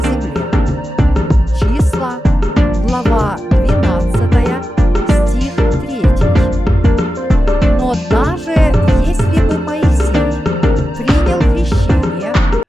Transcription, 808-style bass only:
X:1
M:4/4
L:1/16
Q:"Swing 16ths" 1/4=95
K:Gm
V:1 name="808-style bass" clef=bass
C,,3 z3 C,,2 B,,,3 C,, z2 F,,,2 | G,,,3 z3 F,,,2 G,,,3 G,,, z2 F,,,2 | G,,,3 z3 F,,,2 G,,,3 G,,, z2 D,,,2- | D,,,3 z3 F,,,2 D,,,3 F,,, z2 C,,2- |
C,,3 z3 C,,2 B,,,3 C,, z2 F,,,2 |]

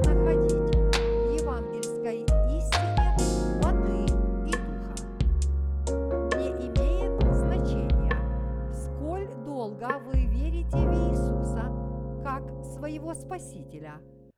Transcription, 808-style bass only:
X:1
M:4/4
L:1/16
Q:"Swing 16ths" 1/4=67
K:Bbm
V:1 name="808-style bass" clef=bass
A,,,3 A,,,3 C,, z3 A,,,2 A,, A,,,3 | G,,,2 G,,,4- G,,, D,,6- D,, G,,,2 | B,,,3 B,,,4 D,,2 z4 B,,,3 | B,,,16 |]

